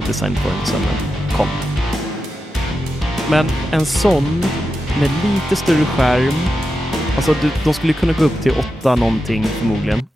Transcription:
<<
  \new Staff \with { instrumentName = "Distorted electric guitar" } { \clef bass \time 4/4 \key g \minor \tempo 4 = 96 <g, d>8 <g, d g>8. <d a>16 <g, d>16 <g, d>16 <g, d g>8 <g, d>16 <bes, f>16 r4 | <f, c>16 <f, c>8 <bes, f bes>8 <f, c>16 <f, c>16 <f, c>8 <bes, f>16 <f, c>16 <f, c>16 <f, c>16 <f, c>8 <f, c>16 | <f, c f>4 <f, c f>8 <f, c f>8. <f, c f>8. <ees bes>16 <f, c>16 <bes, f bes>8 | <g, d g>8. <bes, f>16 <g, d>8 <d a>16 r8 <g, d>16 <g, d>16 <g, d>16 <aes, ees>16 <g, d>16 <g, d>16 <g, d>16 | }
  \new Staff \with { instrumentName = "Distorted electric guitar" } { \clef bass \time 4/4 \key g \minor <g, d>8 <g, d g>8. <d a>16 <g, d>16 <g, d>16 <g, d g>8 <g, d>16 <bes, f>16 r4 | <f, c>16 <f, c>8 <bes, f bes>8 <f, c>16 <f, c>16 <f, c>8 <bes, f>16 <f, c>16 <f, c>16 <f, c>16 <f, c>8 <f, c>16 | <f, c f>4 <f, c f>8 <f, c f>8. <f, c f>8. <ees bes>16 <f, c>16 <bes, f bes>8 | r1 | }
  \new Staff \with { instrumentName = "Tine electric piano" } { \clef bass \time 4/4 \key g \minor g,,8 g,,8. d,16 g,,16 g,,16 g,,8 g,,16 bes,,16 r4 | f,,16 f,,8 bes,,8 f,,16 f,,16 f,,8 bes,,16 f,,16 f,,16 f,,16 f,,8 f,,16 | f,,4 f,,8 f,,8. f,,8. ees,16 f,,16 bes,,8 | g,,8. bes,,16 g,,8 d,16 g,,8 g,,16 g,,16 g,,16 aes,,16 g,,16 g,,16 g,,16 | }
  \new DrumStaff \with { instrumentName = "Drums" } \drummode { \time 4/4 <bd cymr>8 <bd cymr>8 <cymr sn>16 bd16 cymr8 <bd cymr>8 cymr16 bd16 <cymr sn>8 cymr8 | <bd cymr>8 cymr16 bd16 <cymr sn>8 <bd cymr>8 cymr16 bd16 cymr8 <cymr sn>8 cymr16 bd16 | <bd cymr>8 cymr8 <cymr sn>8 <bd cymr>8 cymr16 bd16 cymr8 <cymr sn>16 bd16 cymr8 | <hho bd>8. bd16 <hho sn>8 bd8 hho16 bd8. <hho sn>8. bd16 | }
>>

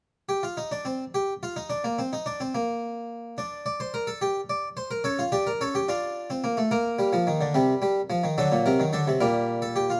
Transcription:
<<
  \new Staff \with { instrumentName = "Harpsichord" } { \time 6/8 \key g \minor \tempo 4. = 72 r8 g'16 f'16 ees'16 d'16 c'8 g'8 f'16 ees'16 | d'16 bes16 c'16 ees'16 d'16 c'16 bes4. | r8 d''16 c''16 bes'16 a'16 g'8 d''8 c''16 bes'16 | a'16 f'16 g'16 bes'16 a'16 g'16 f'4. |
bes'2. | a'8 bes'8 a'8 bes'8. a'16 g'16 f'16 | }
  \new Staff \with { instrumentName = "Harpsichord" } { \clef bass \time 6/8 \key g \minor << { r2. | r2. | d'2. | cis'8 d'8 cis'8 d'8. c'16 bes16 a16 |
bes4. g4. | fis4. g4. | } \\ { r2. | r2. | r2. | r2. |
r8 g16 f16 ees16 d16 c8 g8 f16 ees16 | d16 bes,16 c16 ees16 d16 c16 bes,4. | } >> }
>>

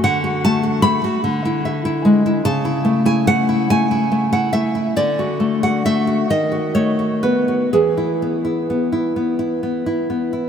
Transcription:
\new Staff \with { instrumentName = "Nylon-string guitar" } { \time 6/8 \key a \major \tempo 4. = 46 << { fis''8 a''8 b''2 | a''8. gis''16 fis''8 gis''8. fis''16 e''8 | d''8. fis''16 e''8 dis''8 cis''8 b'8 | gis'4. r4. | } \\ { d16 fis'16 a16 fis'16 a16 fis'16 d16 e'16 e''16 e'16 gis16 e'16 | cis16 e'16 a16 e'16 a16 e'16 a16 e'16 a16 e'16 a16 e'16 | d16 fis'16 a16 fis'16 a16 fis'16 dis16 fis'16 a16 fis'16 b16 fis'16 | e16 e'16 b16 e'16 b16 e'16 b16 e'16 b16 e'16 b16 e'16 | } >> }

